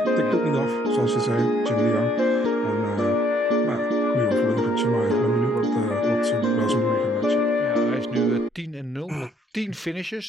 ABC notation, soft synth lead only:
X:1
M:4/4
L:1/8
Q:1/4=113
K:Bbmix
V:1 name="Soft synth lead"
c B2 A3 d2 | c B2 d3 d2 | c B2 A3 d2 | c3 d4 z |]